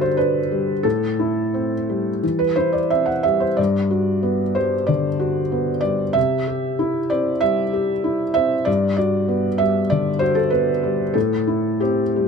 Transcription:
Already playing: G2 D3 G3 D4 F#4 A4 B4
0.01 C5
0.17 D4 B4
0.51 G3
0.83 A2 A4
1.19 E4
1.54 C4
1.89 G3
2.23 E3
2.39 B4
2.56 E4 C5
2.73 D5
2.90 C4 E5
3.06 F#5
3.23 G3 E5
3.40 C5
3.57 G2 D5
3.91 F#4
4.23 B3
4.55 G3 C5
4.87 D3 D5
5.19 F#4
5.52 B3
5.81 G3 D5
6.13 C3 E5
6.48 G4
6.79 E4
7.10 C4 D5
7.41 G3 E5
7.73 G4
8.04 E4
8.34 C4 E5
8.65 G2 D5
8.97 F#4 D5
9.28 B3
9.58 G3 E5
9.90 D3 D5
10.19 F#4 C5
10.35 A4
10.50 B3 B4
10.83 G3
11.14 A2 A4
11.47 E4
11.80 C4 G4
12.16 G3

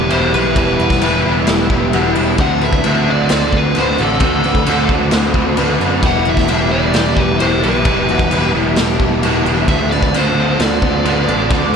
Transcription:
Already playing: B3 E4 G4 B4 E5 B5 D6
0.09 E1 E3 G3 B3 E4 F#4 C5, crash
0.32 B1 G3 B3 E4 B4
0.54 E1 E3 G3 B3 E4 E6, kick, crash
0.79 E1 G3 B3 E4 F#4
0.90 kick, snare
1.02 E1 E3 G3 B3 E4, crash
1.25 E1 G3 B3 E4
1.47 E1 G4, snare, crash
1.70 E1 G3 B3 E4, kick
1.93 E1 E3 G3 B3 E4 F#4, crash
2.16 E1 B3 E4
2.20 G3
2.38 D2 D3 A3 C4 F#4 A4 F#5 C6 D6, kick, crash
2.60 A3 C4 F#4 B4 E5
2.73 kick
2.84 D2 D3 A3 C4 F#4 A4, crash
3.06 A3 C4 F#4
3.10 D5
3.29 D2 C5, snare, crash
3.51 D2 A3 C4 F#4, kick
3.57 B4
3.75 D2 D3 A3 C4 F#4 B4 C5, crash
3.98 A1 A3 C4 F#4 A4
4.20 D2 D3 A3 C4 F#4 B5, kick, crash
4.43 D2 A3 C4 F#4 B4
4.55 kick
4.65 D2 D3 A3 C4 F#4 A4, crash
4.88 D2 A3 C4 F#4, kick
5.11 D2 C5, snare, crash
5.34 D2 A3 C4 F#4, kick
5.57 D2 D3 A3 C4 F#4 B4, crash
5.80 F#2 A3 C4 F#4 A4
6.03 E1 E3 G3 B3 E4 G4 E5 F#5, kick, crash
6.25 G3 B3 E4 F#4 E5
6.37 kick, snare
6.48 E1 E3 G3 B3 E4, crash
6.71 G3 B3 E4 D5
6.94 E1 G4, snare, crash
7.17 E1 G3 B3 E4 B4, kick
7.39 E1 E3 G3 B3 E4 F#4 C5, crash
7.63 B1 G3 B3 E4 B4
7.85 E1 E3 G3 B3 E4 A5, kick, crash
8.09 E1 G3 B3 E4 F#4
8.19 kick
8.31 E1 E3 G3 B3 E4, crash
8.54 E1 G3 B3 E4
8.76 E1 G4, snare, crash
9.00 E1 G3 B3 E4, kick
9.23 E1 E3 G3 B3 E4 F#4, crash
9.45 E1 G3 B3 E4
9.68 D2 D3 A3 C4 F#4 A4 E5 F#5 C6, kick, crash
9.91 A3 C4 F#4 B4 D5
10.02 kick
10.14 D2 D3 A3 C4 F#4 A4 C5, crash
10.36 A3 C4 F#4
10.59 D2 C5 D5, snare, crash
10.82 D2 A3 C4 F#4, kick
11.05 D2 D3 A3 C4 F#4 B4, crash
11.27 A1 A3 C4 F#4 A4
11.51 D2 D3 A3 C4 F#4, kick, crash

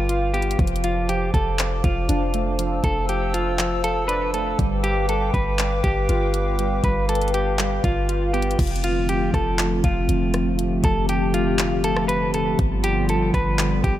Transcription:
Already playing: G1 G3 F4 B4 F5 G5 D6
0.09 F4, closed hi-hat
0.34 B3 G4, closed hi-hat
0.42 closed hi-hat
0.51 closed hi-hat
0.59 F1 F3 C5 A5 D6, kick, closed hi-hat
0.67 closed hi-hat
0.76 closed hi-hat
0.84 F3 F4, closed hi-hat
1.09 F3 G4, closed hi-hat
1.34 F1 A4, kick, closed hi-hat
1.59 F3, clap, closed hi-hat
1.84 F1 F3 F4, kick, closed hi-hat
2.09 F1 D4, closed hi-hat
2.34 A3, closed hi-hat
2.59 F3 E6, closed hi-hat
2.84 F1 F3 A4, kick, closed hi-hat
3.09 F3 G4, closed hi-hat
3.34 F4, closed hi-hat
3.59 F3, clap, closed hi-hat
3.84 F3 A4, closed hi-hat
4.08 D4 B4, closed hi-hat
4.34 A3 A4, closed hi-hat
4.59 G1 G3 B4 F5 G5 D6, kick, closed hi-hat
4.84 G3 G4, closed hi-hat
5.09 G3 A4, closed hi-hat
5.34 G1 B4, kick, closed hi-hat
5.59 G3, clap, closed hi-hat
5.84 G1 G3 G4, kick, closed hi-hat
6.09 G1 F4, closed hi-hat
6.34 B3, closed hi-hat
6.59 G3, closed hi-hat
6.84 G1 G3 B4, kick, closed hi-hat
7.09 G3 A4, closed hi-hat
7.15 closed hi-hat
7.22 closed hi-hat
7.28 closed hi-hat
7.34 G4, closed hi-hat
7.59 G3, clap, closed hi-hat
7.84 G1 G3 F4, kick, closed hi-hat
8.09 F4, closed hi-hat
8.34 B3 G4, closed hi-hat
8.42 closed hi-hat
8.51 closed hi-hat
8.59 F1 D3 F3 A3 C4 F4, kick, closed hi-hat, crash
8.67 closed hi-hat
8.76 closed hi-hat
8.84 F4, closed hi-hat
9.09 G4, closed hi-hat
9.34 F1 A4, kick, cross-stick, closed hi-hat
9.59 clap, closed hi-hat
9.84 F1 F4, kick, closed hi-hat
10.09 F1, closed hi-hat
10.34 cross-stick, closed hi-hat
10.59 G4, closed hi-hat
10.84 F1 A4, kick, closed hi-hat
11.09 G4, closed hi-hat
11.34 F4, closed hi-hat
11.59 clap, closed hi-hat
11.84 A4, closed hi-hat
11.97 cross-stick
12.08 B4, closed hi-hat
12.34 A4, closed hi-hat
12.59 G1 F3 G3 B3 F4, kick, closed hi-hat
12.84 G4, closed hi-hat
13.09 A4, closed hi-hat
13.34 G1 B4, kick, cross-stick, closed hi-hat
13.59 clap, closed hi-hat
13.84 G1 G4, kick, closed hi-hat

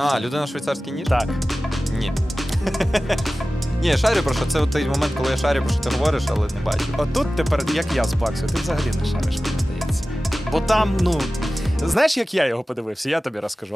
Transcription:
Already playing: G3 C#4 D#4 A#4
0.10 closed hi-hat
1.06 F1 G#3 D#4 F4 C5, kick
1.20 closed hi-hat
1.28 C4
1.42 kick, closed hi-hat
1.50 snare
1.64 low woodblock
1.72 snare
1.86 closed hi-hat
2.08 low woodblock
2.17 kick, closed hi-hat
2.30 closed hi-hat
2.38 snare
2.52 kick, closed hi-hat
2.61 G3
2.74 closed hi-hat, low woodblock
2.80 D#1 A#3 G4, kick
2.96 closed hi-hat
3.18 kick, closed hi-hat, low woodblock
3.26 snare
3.40 low woodblock
3.62 closed hi-hat
3.71 A#1
3.93 kick, closed hi-hat
4.06 closed hi-hat
4.15 D#1, snare
4.28 closed hi-hat
4.37 snare, low woodblock
4.50 closed hi-hat
4.59 C#2 C#4 F4, kick
4.72 closed hi-hat
4.81 G3
4.94 kick, closed hi-hat
5.02 snare
5.16 low woodblock
5.25 snare
5.38 closed hi-hat
5.61 low woodblock
5.69 A#3, kick, closed hi-hat
5.83 closed hi-hat
5.91 snare
6.05 kick, closed hi-hat
6.27 closed hi-hat, low woodblock
6.36 D#1 A#3 D#4 G4 C#5, kick
6.49 closed hi-hat
6.72 kick, closed hi-hat, low woodblock
6.80 snare
6.94 low woodblock
7.16 closed hi-hat
7.24 A#1 F3
7.46 D#2, kick, closed hi-hat
7.60 closed hi-hat
7.68 snare
7.82 closed hi-hat
7.90 A#1, snare, low woodblock
8.04 closed hi-hat
8.13 F1 G#3 F4 C5, kick
8.26 closed hi-hat
8.48 kick, closed hi-hat
8.56 snare
8.70 low woodblock
8.79 snare
8.93 closed hi-hat
9.01 G#3
9.15 low woodblock
9.19 C4, kick, closed hi-hat
9.37 closed hi-hat
9.45 snare
9.59 kick, closed hi-hat
9.81 closed hi-hat, low woodblock
9.88 D#1 A#3 G4, kick
10.03 closed hi-hat
10.25 kick, closed hi-hat, low woodblock
10.33 snare
10.47 low woodblock
10.55 A#3
10.69 closed hi-hat
10.77 A#1 G3
10.97 A#3, kick, closed hi-hat
11.12 closed hi-hat
11.21 D#1, snare
11.34 closed hi-hat
11.43 D#3, snare, low woodblock
11.57 closed hi-hat
11.61 C#2 G3, kick
11.75 A#3, closed hi-hat

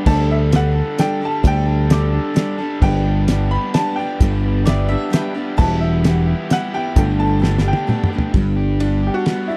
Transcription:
0.06 D2 D3 G3 D4 G4 A4 D5 A5, kick, crash
0.10 A4
0.28 G3 D4 A4 E5
0.51 D3 G3 D4 G4 A4 B4, snare, closed hi-hat
0.56 F#5
0.74 G3 D4 A4
0.98 G3 D4 G4 A4 D5 G5, snare, closed hi-hat
1.22 G3 D4 G4 A4 A5
1.43 D2 D3 G3 D4 G4 A4 G5, kick, closed hi-hat
1.66 G3 D4 A4
1.88 D3 G3 D4 G4 A4 D5, snare, closed hi-hat
1.92 G4 A4 D6
2.12 G3 D4 A4
2.34 G3 D4 G4 A4 D5, snare, closed hi-hat
2.58 G3 D4 G4 A4
2.82 G1 G2 D3 G3 B3 D4 G4 B4 D5 G5, kick, crash
3.04 G3 B3 D4 G4
3.28 G3 B3 D4 G4 B4 D5, snare, closed hi-hat
3.49 B3 D4 G4 B5
3.54 G3
3.73 G3 G4 B4 D5 A5, snare, closed hi-hat
3.77 B3 D4 B4
3.96 G4 B4 G5
4.00 G3 B3 D4
4.20 G1 G2 D3 G3 B3 D4 G4 B4, kick, closed hi-hat
4.43 G3 B3 D4 G4
4.65 G3 B3 D4 G4 B4 D5 E5, snare, closed hi-hat
4.88 G3 B3 D4 G4 B4 E5
5.10 G3 B3 D4 G4 B4 E5 G5, snare, closed hi-hat
5.34 G3 B3 D4 G4 B4
5.57 E1 E3 G3 B3 E4 G4 B4 E5 A5, kick, crash
5.80 B3 E4 G4 E5
6.02 E3 G3 B3 E4 G4 B4, snare, closed hi-hat
6.06 G4 F#5
6.26 B3 E4 G4
6.49 G3 B3 E4 G4 B4 E5 F#5, snare, closed hi-hat
6.53 G4
6.74 B3 E4 G4 G5
6.96 G1 G2 D3 G3 A3 B3 D4 G4 A4 B4 G5, kick, closed hi-hat
7.17 G3 B3 D4 G4 A5
7.39 G3 A3 B3 D4 G4 A4 B4 G5
7.44 snare
7.58 G4, snare
7.64 G3 B3 D4
7.68 G5
7.73 high tom
7.87 A3 B3 D4 G4 A4 B4 G5, mid tom
8.04 mid tom
8.13 G3 A3 B3 D4 G4
8.18 floor tom
8.34 G1 G2 D3 G3 B3 D4 G4, kick, ride
8.56 G4
8.80 G3 B3 D4, ride
8.84 G4
9.03 G4
9.07 G4
9.14 F#4
9.26 G3 B3 D4, snare, ride
9.31 G4
9.48 D4 E4 G4
9.52 G3 B3

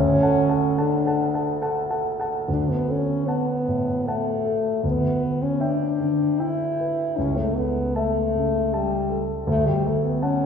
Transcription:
Already playing: D2 C#4
0.22 A4 F#5 A5
0.49 A4 F#5 A5
0.78 D4 A4 F#5 A5
1.07 A4 F#5 A5
1.34 A4 F#5 A5
1.62 A4 F#5 A5
1.90 A4 F#5 A5
2.20 A4 F#5 A5
2.48 D2 D4
2.69 B3
2.88 C#4 A4
3.28 B3 F#5 A5
3.68 A2
4.07 A3 F#5 A5
4.45 A4
4.84 D2 B3
5.21 B4
5.42 C#4
5.60 D4 E5 G5
6.00 D3
6.40 E4 E5 G5
6.79 B4
7.17 C#2 C#4
7.37 A3
7.56 B3 A4
7.95 A3 E5 A5
8.35 C#3
8.73 G3 E5 A5
9.09 A4
9.47 D2 A3
9.67 G3
9.85 A3 A4
10.04 B3
10.22 C#4 F#5 A5

